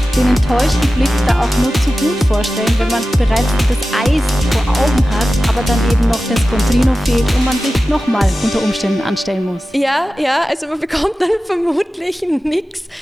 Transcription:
Already playing: G3 D4 F4 G4 C5
0.03 closed hi-hat
0.13 G1, closed hi-hat, open hi-hat
0.36 G1 C4 G4, kick, closed hi-hat, ride
0.49 closed hi-hat
0.59 closed hi-hat, open hi-hat, ride
0.72 A#1, snare, closed hi-hat
0.82 kick, snare, closed hi-hat, ride
0.95 A#1
1.06 closed hi-hat, open hi-hat, ride
1.18 closed hi-hat
1.29 G1 F4, kick, closed hi-hat, ride
1.42 snare
1.52 closed hi-hat, open hi-hat, ride
1.64 closed hi-hat
1.74 kick, snare, closed hi-hat, ride
1.88 closed hi-hat
1.98 closed hi-hat, open hi-hat, ride
2.21 kick, closed hi-hat, ride
2.34 closed hi-hat
2.44 closed hi-hat, open hi-hat, ride
2.57 closed hi-hat
2.67 kick, snare, closed hi-hat, ride
2.80 F4
2.90 F4, closed hi-hat, open hi-hat, ride
3.03 closed hi-hat
3.13 kick, closed hi-hat, ride
3.26 F1
3.36 G1, closed hi-hat, open hi-hat, ride
3.49 closed hi-hat
3.59 kick, snare, closed hi-hat, ride
3.72 closed hi-hat
3.82 closed hi-hat, open hi-hat, ride
4.06 G1 A#4, kick, closed hi-hat, ride
4.18 closed hi-hat
4.29 closed hi-hat, open hi-hat, ride
4.41 A#1, snare, closed hi-hat
4.52 kick, snare, closed hi-hat, ride
4.64 A#1
4.75 closed hi-hat, open hi-hat, ride
4.87 closed hi-hat
4.98 G1, kick, closed hi-hat, ride
5.11 snare
5.21 closed hi-hat, open hi-hat, ride
5.34 G1, closed hi-hat
5.44 kick, snare, closed hi-hat, ride
5.57 closed hi-hat
5.66 A1, closed hi-hat, open hi-hat, ride
5.90 kick, closed hi-hat, ride
6.03 closed hi-hat
6.13 closed hi-hat, open hi-hat, ride
6.26 closed hi-hat
6.36 A1, kick, snare, closed hi-hat, ride
6.59 closed hi-hat, open hi-hat, ride
6.72 G1, closed hi-hat
6.83 kick, closed hi-hat, ride
6.95 closed hi-hat
7.06 G1, closed hi-hat, open hi-hat, ride
7.18 G1, closed hi-hat
7.28 kick, snare, closed hi-hat, ride
7.41 closed hi-hat
7.52 closed hi-hat, open hi-hat, ride
7.64 snare, closed hi-hat
7.75 G1 D4, kick, snare
7.82 G4
7.90 D5
8.21 G1, kick, crash

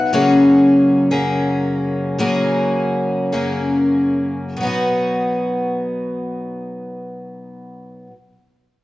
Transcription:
Already playing: B2 F#3 B3 D#4 F#4 F#5
0.13 F#2 C#3 F#3 A#3 C#4 G#4
1.11 F#2 C#3 F#3 A#3 C#4 G#4
2.19 F#2 C#3 F#3 A#3 C#4 G#4
3.32 F#2 C#3 F#3 A#3 C#4 G#4
4.57 B2
4.61 F#3 B3
4.65 D#4 F#4

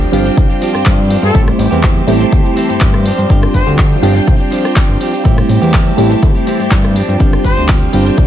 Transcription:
Already playing: F3 C4 D4 F4 G4 C5 G5
0.02 closed hi-hat, cabasa
0.12 G1 F3 G3 C4 D4 F4 G4, open hi-hat
0.25 C4 D4 G4, closed hi-hat, cabasa
0.37 C2, kick, closed hi-hat, cabasa
0.49 C4 D4 G4, closed hi-hat, cabasa
0.61 F3 C4 D4 G4, open hi-hat
0.74 G2 C4 D4 G4, cross-stick, closed hi-hat, cabasa
0.85 G2 F3 C4 D4 G4, kick, clap, closed hi-hat, cabasa
0.99 cabasa
1.09 F3 C4 D4 G4, open hi-hat
1.22 G2 C4 D4 G4 A4, closed hi-hat, cabasa
1.34 A1 E3 G3 A3 C4 E4 G4 A5, kick, closed hi-hat, cabasa
1.47 C4 E4 G4, cross-stick, cabasa
1.59 A1, open hi-hat
1.71 E2 C4 E4 G4, closed hi-hat, cabasa
1.83 E3 C4 E4 G4, kick, clap, closed hi-hat, cabasa
1.97 closed hi-hat, cabasa
2.07 A1 E3 G3 A3 C4 E4 G4, open hi-hat
2.20 C4 E4 G4, closed hi-hat, cabasa
2.32 D2, kick, closed hi-hat, cabasa
2.44 C4 E4 G4, closed hi-hat, cabasa
2.56 E3 C4 E4 G4, open hi-hat
2.69 G2 C4 E4 G4, closed hi-hat, cabasa
2.81 G2 E3 C4 E4 G4, kick, clap, closed hi-hat, cabasa
2.94 cross-stick, cabasa
3.05 F3 C4 D4 F4 G4 G5, open hi-hat
3.18 G2, closed hi-hat, cabasa
3.29 G1 F3 G3 C4 D4 F4 G4, kick, closed hi-hat, cabasa
3.42 C4 D4 G4, cross-stick, cabasa
3.54 G1 C5, kick, open hi-hat
3.67 D2 C4 D4 G4, closed hi-hat, cabasa
3.78 F3 C4 D4 G4, kick, clap, closed hi-hat, cabasa
3.92 closed hi-hat, cabasa
4.01 G1 F3 G3 C4 D4 F4 G4, open hi-hat
4.15 C4 D4 G4, closed hi-hat, cabasa
4.28 C2, kick, closed hi-hat, cabasa
4.40 C4 D4 G4, closed hi-hat, cabasa
4.51 F3 C4 D4 G4, open hi-hat
4.64 C4 D4 G4, cross-stick, closed hi-hat, cabasa
4.76 F3 C4 D4 G4, kick, clap, closed hi-hat, cabasa
4.89 G1, cabasa
5.00 F3 C4 D4 G4, open hi-hat
5.13 C4 D4 G4, closed hi-hat, cabasa
5.24 A1 E3 G3 A3 C4 E4 G4 A5, kick, closed hi-hat, ride, cabasa
5.38 C4 E4 G4, cross-stick, cabasa
5.49 A1, open hi-hat
5.62 E2 C4 E4 G4, closed hi-hat, cabasa
5.74 C4 E4 G4, kick, clap, closed hi-hat, ride, cabasa
5.87 closed hi-hat, cabasa
5.97 A1 E3 G3 A3 C4 E4 G4, open hi-hat
6.11 C4 E4 G4, closed hi-hat, cabasa
6.22 D2, kick, closed hi-hat, ride, cabasa
6.35 C4 E4 G4, closed hi-hat, cabasa
6.47 E3 C4 E4 G4, open hi-hat
6.59 G2 C4 E4 G4, closed hi-hat, cabasa
6.71 G2 E3 C4 E4 G4, kick, clap, closed hi-hat, ride, cabasa
6.85 cross-stick, cabasa
6.95 F3 C4 D4 F4 G4 C5 G5, open hi-hat
7.09 G2, closed hi-hat, cabasa
7.19 G1 F3 G3 C4 D4 F4 G4, kick, closed hi-hat, ride, cabasa
7.33 C4 D4 G4, cross-stick, cabasa
7.44 G1 C5, kick, open hi-hat
7.57 D2 C4 D4 G4, closed hi-hat, cabasa
7.68 F3 C4 D4 G4, kick, clap, closed hi-hat, ride, cabasa
7.82 closed hi-hat, cabasa
7.93 G1 F3 G3 C4 D4 F4 G4, open hi-hat
8.06 C4 D4 G4, closed hi-hat, cabasa
8.18 C2, kick, closed hi-hat, ride, cabasa

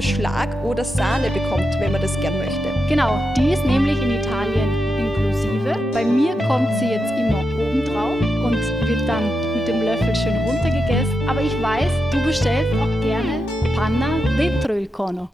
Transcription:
Already playing: G3 C#4
0.04 G1 G2
0.35 D4
0.65 A#3
0.95 G1 C4
0.99 C5
1.10 D4
1.25 A#3 D5
1.55 E1 D4 E5
1.85 F#1 F#3 D5
2.16 D4
2.47 C4 D5
2.76 F#1 D4
3.07 C4 F#5
3.36 F#1 D4 D5
3.66 G1 G2 G4
3.96 D4
4.27 A#3
4.55 G1 D4
4.87 A#3
5.17 G1 D4
5.47 A2
5.77 C4
5.92 D4
6.08 A3
6.38 A2 E5
6.70 G3
7.00 C#4
7.29 D2 D3 A4
7.60 D4
7.89 F4
8.20 A1 A3 D5
8.50 D4 C5
8.81 D2 A3 C5
9.11 E2 E3 D5
9.42 E4
9.71 G4
10.01 A#1 A#3 E5
10.32 D4
10.47 E4
10.60 F1 A#3
10.90 G1 G3 A4
11.21 D4
11.51 A4
11.81 F1 D5
12.11 D4 C5
12.41 G1 B3 B4
12.71 A1 A2 A4
13.02 C#4
13.32 G4
13.47 A4
13.62 E1 E3
13.66 A4
13.93 C#4
14.23 C#2 A3 C5
14.54 D2 D3

